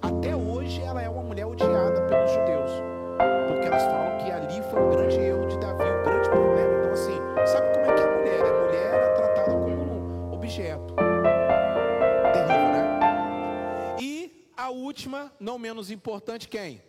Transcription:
<<
  \new Staff \with { instrumentName = "Grand piano" } { \time 9/8 \key f \major \tempo 4. = 38 r4. <a' c''>8 <c'' e''>4 <c'' f''>8 <e'' g''>4 | <g' c''>4 <bes' d''>16 <g' bes'>16 <g' c''>4 <c'' ees''>8 <bes' d''>8 <a' c''>8 <c'' ees''>8 | r4. <a' d''>16 <c'' e''>16 <d'' f''>16 <bes' d''>16 <c'' e''>16 <d'' f''>16 <e'' g''>8 <f'' a''>4 | }
  \new Staff \with { instrumentName = "Grand piano" } { \clef bass \time 9/8 \key f \major f,4. f4. <c' g'>4. | f,4. f4. <ees' g'>4. | f,4. f4. <d' a'>4. | }
>>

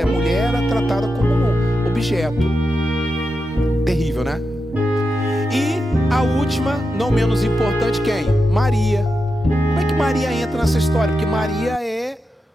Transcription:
<<
  \new Staff \with { instrumentName = "Saxophone section" } { \time 6/8 \key aes \major \tempo 4. = 51 << { bes'4 g'8 aes'4 r8 | bes'2 r4 | aes'4 f'8 g'4 r8 | aes'2 r4 |
aes'4 f'8 g'4. | } \\ { <des' f'>4. <d' f'>4. | <ees' g'>2 r4 | <c' ees'>4. <c' ees'>4. | <d' f'>2 r4 |
<c' ees'>4. <bes ees'>4. | } >> }
  \new Staff \with { instrumentName = "Tine electric piano" } { \time 6/8 \key aes \major << { r2. | r2. | r2. | r2 aes''8 f''8 |
r2. | } \\ { <c' des' f' bes'>4 r8 <aes bes d' f' aes' bes'>4 r8 | <bes ees' ges' g'>4 r8 <bes ees' bes'>4 r8 | <c' ees' aes'>4 r8 <aes c' ees'>4 r8 | <des' d' f' bes'>4 r8 <f' aes' des''>4 r8 |
<c' ees' g' aes'>4 r8 <bes ees' g'>4 r8 | } >> }
  \new Staff \with { instrumentName = "Tine electric piano" } { \clef bass \time 6/8 \key aes \major bes,4. bes,4. | ees4. r4. | aes,4. r4. | bes,4. aes,4. |
ees4. ees4. | }
  \new Staff \with { instrumentName = "Fingered electric bass" } { \clef bass \time 6/8 \key aes \major bes,,4. bes,,4. | ees,4. bes,,4. | aes,,4. ees,4. | bes,,4. aes,,4. |
ees,4. ees,4. | }
>>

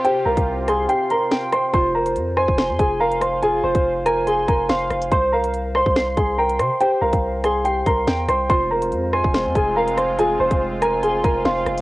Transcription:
<<
  \new Staff \with { instrumentName = "Synth keys" } { \time 4/4 \key f \minor \tempo 4 = 142 <c'' g'' c''' c''''>8 f''4 c'''8 c''''8 c'''8 g''4 | f'8 c''4 aes''8 c'''8 aes''8 f''4 | f'8 c''4 aes''8 c'''8 aes''8 f''4 | c''8 f''4 c'''8 c''''8 c'''8 g''4 |
c''8 f''4 c'''8 c''''8 c'''8 g''4 | f'8 c''4 aes''8 c'''8 aes''8 f''4 | f'8 c''4 aes''8 c'''8 aes''8 f''4 | }
  \new Staff \with { instrumentName = "Grand piano" } { \time 4/4 \key f \minor <g' g''>8 <bes' bes''>4 <aes' aes''>8 <g' g''>8 <bes' bes''>4 <c'' c'''>8 | <c'' c'''>8 <bes' bes''>4 <c'' c'''>4 <aes' aes''>8 <bes' bes''>8 <c'' c'''>8 | <aes' aes''>8 <c'' c'''>4 <bes' bes''>8 <aes' aes''>8 <bes' bes''>8 <c'' c'''>4 | <c'' c'''>8 <bes' bes''>4 <c'' c'''>4 <aes' aes''>8 <bes' bes''>8 <c'' c'''>8 |
<g' g''>8 <bes' bes''>4 <aes' aes''>8 <g' g''>8 <bes' bes''>4 <c'' c'''>8 | <c'' c'''>8 <bes' bes''>4 <c'' c'''>4 <aes' aes''>8 <bes' bes''>8 <c'' c'''>8 | <aes' aes''>8 <c'' c'''>4 <bes' bes''>8 <aes' aes''>8 <bes' bes''>8 <c'' c'''>4 | }
  \new Staff \with { instrumentName = "Analog synth pad" } { \time 4/4 \key f \minor <c c' f' g'>1 | r1 | r1 | r1 |
r1 | <aes c' f'>1~ | <aes c' f'>1 | }
  \new Staff \with { instrumentName = "808-style bass" } { \clef bass \time 4/4 \key f \minor r8 c,16 c,4~ c,16 r2 | f,,4 f,8. f,,8 f,16 f,,4.~ | f,,8 f,,16 f,,4.~ f,,16 f,,8 f,,8 f,,8 | c,4.~ c,16 c,8. c,4 c16 r16 |
r8 c,16 c,4.~ c,16 c,8 e,8 c,8 | f,,4 f,8. f,,8 f,16 f,,4.~ | f,,8 f,,16 f,,4.~ f,,16 f,,8 f,,8 f,,8 | }
  \new DrumStaff \with { instrumentName = "Drums" } \drummode { \time 4/4 hh8. <hh bd>16 r8 <hh ss>8 hh8 hh8 sn8 <hh ss>8 | <hh bd>8. hh16 hh8 ss16 bd16 sn8 <hh bd>8 r16 hh16 <hh ss>8 | hh8. <hh bd>16 r8 <hh ss>8 hh8 <hh bd>8 sn8 <hh ss>16 hh16 | <hh bd>8. hh16 hh8 ss16 bd16 sn8 <hh bd>8 r16 hh16 <hh ss>8 |
hh8. <hh bd>16 r8 <hh ss>8 hh8 <hh bd>8 sn8 <hh ss>8 | <hh bd>8. hh16 hh8 ss16 bd16 sn8 <hh bd>8 r16 hh16 <hh ss>8 | hh8. <hh bd>16 r8 <hh ss>8 hh8 <hh bd>8 sn8 <hh ss>16 hh16 | }
>>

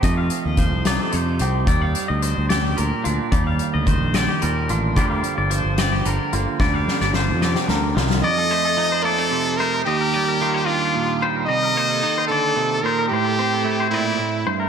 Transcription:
<<
  \new Staff \with { instrumentName = "Clean electric guitar" } { \time 6/8 \key ees \lydian \tempo 4. = 73 ees''16 f''8 ees''16 c''8 d''16 a'16 c''8 g'8 | d''16 f''8 ees''16 c''8 d''16 g'16 bes'8 f'8 | d''16 f''8 ees''16 c''8 d''16 g'16 bes'8 f'8 | d''16 f''8 d''16 c''8 d''16 g'16 bes'8 f'8 |
d''16 f''8 d''16 c''8 d''16 g'16 bes'8 f'8 | d''16 a'16 c''16 a'8 c''16 d''8 r8 c''16 bes'16 | ees''16 bes'16 d''16 bes'8 c''16 d''8 r8 c''16 bes'16 | ees''16 bes'16 c''16 a'8 c''16 d''8 r8 c''16 bes'16 |
c''16 a'16 c''16 a'8 c''16 d''8 r8 c''16 bes'16 | }
  \new Staff \with { instrumentName = "Trumpet" } { \time 6/8 \key ees \lydian r2. | r2. | r2. | r2. |
r2. | ees''4. a'4 bes'8 | g'4. f'4 r8 | ees''4. a'4 bes'8 |
g'4. e'4 r8 | }
  \new Staff \with { instrumentName = "Clean electric guitar" } { \clef bass \time 6/8 \key ees \lydian << { <a ees'>4. ees'4 c'8 | g4. g'4 d'8 | g4. g'4 d'8 | <f g bes g'>4. g'4 bes8 |
g2. | r8 a8 ees'8 bes16 c'8. a8 | r8 g8 f'8 d'4 g8~ | g8 bes8 ees'2 |
r8 c'8 e'2 | } \\ { f,4 f4 c4 | r2 bes,4 | ees,4 ees4 bes,4 | d4 f4 d4 |
d4 f8 c8 d8 ees8 | f,4 f4 c4 | ees,4 ees4 bes,4 | c4 ees8 d8 c8 bes,8 |
a,4 a8 bes,8 a,8 g,8 | } >> }
  \new Staff \with { instrumentName = "Fingered electric bass" } { \clef bass \time 6/8 \key ees \lydian f,8 r16 ees,8 c,8 r16 f,8 c,8 | ees,8 r16 d,8 d,8. d,16 r16 d,16 r16 | ees,8 r16 d,8 bes,,8 r16 ees,8 a,,8 | d,8 r16 g,,8 g,,8. g,,16 r16 g,,16 r16 |
d,8 r16 g,,8 f,8 r16 d,8 c,8 | r2. | r2. | r2. |
r2. | }
  \new DrumStaff \with { instrumentName = "Drums" } \drummode { \time 6/8 <hh bd>8 hh8 <hh bd>8 <hh sn>8 hh8 hh8 | <hh bd>8 hh8 hh8 <hh sn>8 hh8 hh8 | <hh bd>8 hh8 <hh bd>8 <hh sn>8 hh8 hh8 | <hh bd>8 hh8 hh8 <hh sn>8 hh8 hh8 |
<bd sn>8 sn16 sn16 sn8 sn16 sn16 sn8 sn16 sn16 | r4. r4. | r4. r4. | r4. r4. |
r4. r4. | }
>>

